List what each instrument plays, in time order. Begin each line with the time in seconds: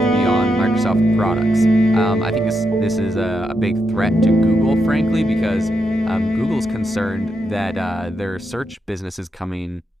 Already playing: grand piano A1 A2 F4 A4 D5, cello B3
0.25 grand piano F4
0.58 grand piano A2
0.90 grand piano A1, cello A3
1.25 grand piano F4
1.61 grand piano A2
1.96 grand piano A4
2.33 grand piano D5
2.72 grand piano A4
3.15 grand piano F4
3.56 grand piano A2
3.95 grand piano A1, cello A3
4.03 grand piano E2
4.09 grand piano E3
4.16 grand piano A3
4.22 grand piano C4
4.28 grand piano E4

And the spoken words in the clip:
to be on Microsoft products. Um, I think this this is a, a, big threat to Google, frankly, because um, Google's concerned that uh, their search business is coming